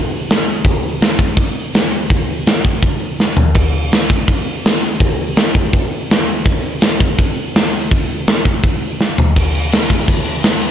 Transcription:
0.10 open hi-hat medium
0.30 snare loud
0.30 open hi-hat medium
0.47 open hi-hat medium
0.65 kick loud
0.65 open hi-hat medium
0.83 open hi-hat medium
1.01 snare loud
1.01 open hi-hat medium
1.19 kick medium
1.19 open hi-hat medium
1.37 kick medium
1.37 open hi-hat medium
1.55 open hi-hat medium
1.74 snare loud
1.74 open hi-hat medium
1.92 open hi-hat medium
2.10 kick loud
2.10 open hi-hat medium
2.28 open hi-hat medium
2.46 snare loud
2.46 open hi-hat medium
2.64 kick medium
2.64 open hi-hat medium
2.82 kick medium
2.82 open hi-hat medium
3.00 open hi-hat medium
3.20 snare medium
3.37 floor tom medium
3.55 kick loud
3.55 open hi-hat medium
3.55 crash medium
3.74 open hi-hat medium
3.92 snare loud
3.92 open hi-hat medium
4.10 kick medium
4.10 open hi-hat medium
4.28 kick medium
4.28 open hi-hat medium
4.47 open hi-hat medium
4.65 snare loud
4.65 open hi-hat medium
4.83 open hi-hat medium
5.00 kick loud
5.00 open hi-hat medium
5.18 open hi-hat medium
5.36 snare loud
5.36 open hi-hat medium
5.55 kick medium
5.55 open hi-hat medium
5.73 kick medium
5.73 open hi-hat medium
5.92 open hi-hat medium
6.10 snare loud
6.10 open hi-hat medium
6.27 open hi-hat medium
6.45 kick loud
6.45 open hi-hat medium
6.63 open hi-hat medium
6.81 snare loud
6.81 open hi-hat medium
7.00 kick medium
7.18 kick medium
7.18 open hi-hat medium
7.37 open hi-hat medium
7.55 snare loud
7.55 open hi-hat medium
7.73 open hi-hat medium
7.91 kick loud
7.91 open hi-hat medium
8.10 open hi-hat medium
8.27 snare loud
8.27 open hi-hat medium
8.45 kick medium
8.45 open hi-hat medium
8.64 kick medium
8.64 open hi-hat medium
8.82 open hi-hat medium
9.01 snare medium
9.18 floor tom medium
9.36 kick loud
9.36 crash loud
9.36 crash medium
9.55 crash medium
9.72 snare loud
9.72 crash medium
9.90 kick medium
9.90 crash medium
10.08 kick loud
10.08 crash medium
10.25 crash medium
10.43 snare loud
10.43 crash medium
10.62 crash medium

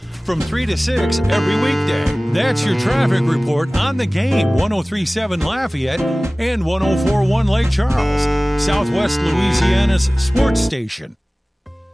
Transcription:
0.00 0.38 A#1 medium
0.40 1.21 D#2 medium
0.40 snare medium
0.40 hi-hat pedal medium
0.96 2.01 G3 soft
0.96 2.02 A#3 medium
0.96 2.02 F4 medium
0.96 2.02 A4 medium
0.96 snare soft
1.23 2.04 G2 medium
1.23 brush sweep soft
1.23 snare soft
1.31 2.17 D3 medium
2.06 2.87 A2 medium
2.06 snare soft
2.06 hi-hat pedal soft
2.16 2.44 A#2 medium
2.42 2.71 D3 medium
2.62 snare soft
2.70 2.98 B2 medium
2.90 3.71 C3 medium
2.90 brush sweep soft
2.90 snare soft
2.97 3.50 A#2 medium
3.74 4.55 G2 medium
3.74 snare medium
3.74 hi-hat pedal soft
4.31 4.55 F3 soft
4.31 4.55 A3 soft
4.31 4.55 E4 medium
4.31 4.56 G4 medium
4.31 snare soft
4.57 5.38 F2 medium
4.57 brush sweep soft
4.57 snare soft
5.41 5.94 E2 medium
5.41 snare soft
5.41 hi-hat pedal soft
5.97 6.22 D3 soft
5.97 6.22 F3 medium
5.97 6.22 C4 soft
5.97 6.23 E4 medium
5.97 muted upright bass stroke soft
5.97 snare soft
6.23 7.05 D2 medium
6.23 brush sweep soft
6.23 snare soft
6.82 7.05 D3 medium
6.82 7.06 F3 soft
6.82 7.06 C4 medium
6.82 7.06 E4 medium
7.06 7.88 C2 medium
7.06 snare medium
7.06 hi-hat pedal soft
7.63 snare soft
7.89 8.70 G1 medium
7.89 brush sweep soft
7.89 snare soft
7.97 8.82 D3 medium
8.72 9.53 D2 medium
8.72 snare soft
8.72 hi-hat pedal soft
8.80 9.09 A#2 medium
9.07 9.35 D3 medium
9.28 snare soft
9.33 9.58 B2 medium
9.54 10.34 C2 medium
9.54 brush sweep soft
9.54 snare soft
9.61 9.93 A#2 medium
10.36 10.72 A#1 medium
10.36 10.72 A#3 medium
10.36 10.72 E4 medium
10.36 10.72 A4 medium
10.36 snare medium
10.36 hi-hat pedal soft

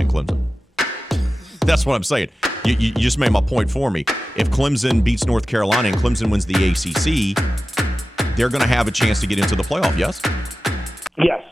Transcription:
0.29 kick medium
0.80 clap medium
1.11 kick medium
1.62 kick loud
2.44 clap medium
2.65 kick medium
2.96 kick medium
3.26 kick loud
3.58 kick medium
4.08 clap medium
4.40 kick medium
4.91 kick loud
5.22 kick medium
5.73 clap medium
5.93 kick medium
6.25 kick medium
6.55 kick loud
6.55 clap soft
6.55 closed hi-hat medium
6.75 closed hi-hat medium
6.86 closed hi-hat soft
6.91 closed hi-hat medium
6.96 kick medium
6.96 clap soft
6.96 closed hi-hat medium
7.17 closed hi-hat soft
7.22 closed hi-hat medium
7.37 kick medium
7.37 clap soft
7.37 closed hi-hat medium
7.58 closed hi-hat medium
7.68 closed hi-hat soft
7.73 closed hi-hat medium
7.78 kick medium
7.78 clap medium
7.78 closed hi-hat medium
7.99 closed hi-hat medium
8.19 kick loud
8.19 clap medium
8.19 closed hi-hat medium
8.40 closed hi-hat medium
8.51 closed hi-hat soft
8.56 closed hi-hat medium
8.60 kick loud
8.60 clap medium
8.60 closed hi-hat medium
8.81 closed hi-hat soft
8.86 closed hi-hat medium
9.02 kick medium
9.02 clap medium
9.02 closed hi-hat medium
9.22 closed hi-hat medium
9.33 closed hi-hat soft
9.38 closed hi-hat medium
9.43 kick medium
9.43 clap medium
9.43 closed hi-hat medium
9.63 closed hi-hat medium
9.84 kick loud
9.84 clap medium
9.84 closed hi-hat medium
10.04 closed hi-hat medium
10.15 closed hi-hat soft
10.20 closed hi-hat medium
10.25 kick loud
10.25 clap medium
10.25 closed hi-hat medium
10.45 closed hi-hat soft
10.51 closed hi-hat medium
10.66 kick loud
10.66 clap medium
10.66 closed hi-hat medium
10.86 closed hi-hat medium
10.97 closed hi-hat soft
11.02 closed hi-hat medium

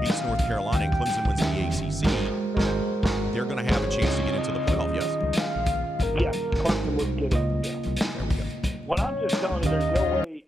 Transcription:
0.00 1.34 D#3 medium
0.00 1.35 C#4 medium
0.00 1.35 G4 medium
0.00 0.11 D#5 loud
0.00 1.36 F5 medium
0.06 0.76 F5 loud
0.06 closed hi-hat medium
0.06 muted conga soft
0.06 high conga medium
0.10 snare loud
0.26 0.55 A#1 medium
0.26 muted conga soft
0.39 kick medium
0.39 closed hi-hat medium
0.39 low conga medium
0.72 1.01 D#2 medium
0.72 1.73 G5 loud
0.72 kick medium
0.72 closed hi-hat medium
0.72 muted conga soft
0.72 high conga medium
0.72 low conga medium
0.92 kick medium
1.06 snare soft
1.06 closed hi-hat medium
1.06 high conga medium
1.25 1.37 C#2 medium
1.25 kick medium
1.38 1.56 D#2 loud
1.38 2.04 D#3 medium
1.38 2.04 C#4 medium
1.38 2.05 G4 medium
1.38 2.05 E5 medium
1.38 closed hi-hat medium
1.42 snare medium
1.58 1.75 E2 medium
1.58 high conga medium
1.71 2.05 G1 medium
1.71 closed hi-hat medium
1.71 low conga soft
2.03 2.29 G#1 medium
2.03 2.27 G#3 medium
2.03 2.28 F#4 medium
2.03 2.29 A#4 loud
2.03 kick loud
2.03 crash medium
2.07 snare medium
2.14 2.33 C5 medium
2.55 2.79 G#1 loud
2.55 2.77 G#3 medium
2.55 2.78 F#4 medium
2.55 2.79 A#4 medium
2.55 kick medium
2.59 snare medium
2.66 2.84 C5 loud
3.03 3.27 G#1 medium
3.03 3.28 F#4 medium
3.03 3.27 A#4 medium
3.03 kick medium
3.03 snare loud
3.69 3.93 G#1 medium
3.69 3.93 G#4 medium
3.69 3.93 C5 loud
3.69 4.39 C#5 medium
3.69 kick medium
3.69 snare loud
4.02 4.26 C#2 medium
4.02 4.25 C#3 medium
4.02 4.26 C4 medium
4.02 4.26 F4 loud
4.02 4.26 D#5 medium
4.02 kick loud
4.02 snare medium
4.02 crash medium
4.38 5.38 D#5 loud
4.67 4.96 D#2 medium
4.67 6.61 D#3 medium
4.67 6.62 C#4 medium
4.67 6.63 F4 soft
4.67 kick loud
4.67 closed hi-hat medium
4.67 muted conga soft
4.71 6.63 G#4 medium
4.86 high conga soft
5.01 closed hi-hat medium
5.20 5.33 C#2 medium
5.20 high conga medium
5.33 6.04 F5 loud
5.33 closed hi-hat medium
5.33 muted conga soft
5.33 high conga medium
5.38 snare loud
5.53 5.83 A#1 medium
5.53 muted conga soft
5.66 kick loud
5.66 closed hi-hat medium
5.66 low conga medium
5.99 6.28 G#1 medium
5.99 7.00 A#4 medium
5.99 kick medium
5.99 closed hi-hat medium
5.99 high conga medium
5.99 low conga medium
6.20 kick medium
6.33 closed hi-hat medium
6.33 high conga medium
6.52 6.64 G#1 medium
6.52 kick medium
6.52 snare soft
6.65 6.84 G#1 medium
6.65 7.32 G#3 medium
6.65 7.32 D#4 medium
6.65 7.32 F#4 medium
6.65 7.33 C5 medium
6.65 snare medium
6.65 closed hi-hat medium
6.65 muted conga soft
6.85 6.98 C2 medium
6.85 muted conga soft
6.85 high conga medium
6.98 7.28 C2 medium
6.98 closed hi-hat medium
6.98 low conga medium
7.31 7.60 C#2 loud
7.31 9.58 C#3 medium
7.31 9.59 A#3 medium
7.31 9.60 F4 medium
7.31 kick loud
7.31 closed hi-hat medium
7.31 muted conga soft
7.35 9.60 D#5 medium
7.50 high conga soft
7.64 closed hi-hat medium
7.83 7.97 C2 medium
7.83 closed hi-hat soft
7.83 high conga medium
7.97 closed hi-hat medium
7.97 high conga medium
8.01 snare loud
8.20 8.47 G#1 medium
8.30 kick medium
8.30 open hi-hat soft
8.30 low conga medium
8.50 closed hi-hat soft
8.63 kick medium
8.63 closed hi-hat medium
8.63 muted conga soft
8.63 high conga medium
8.63 low conga medium
8.83 muted conga soft
8.97 9.61 C#5 medium
8.97 kick medium
8.97 closed hi-hat medium
8.97 high conga medium
9.29 snare loud
9.29 closed hi-hat medium
9.29 muted conga soft
9.49 9.62 C#2 medium
9.49 muted conga soft
9.49 high conga medium
9.62 10.19 D#2 medium
9.62 10.24 D#3 medium
9.62 10.24 C#4 medium
9.62 10.24 G4 medium
9.62 kick medium
9.62 closed hi-hat medium
9.62 low conga medium
9.66 10.24 D#5 loud
9.66 10.24 F5 medium
9.81 closed hi-hat soft
9.95 10.24 D#3 medium
9.95 10.24 G3 medium
9.95 10.24 C#4 medium
9.95 10.24 F4 medium
9.95 kick medium
9.95 closed hi-hat medium
9.95 muted conga soft
10.14 high conga soft

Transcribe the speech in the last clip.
beats North Carolina and Clemson wins the ACC, they're going to have a chance to get into the playoff. Yes. Yes, Clemson would get in. Yeah. There we go. What I'm just telling you, there's no way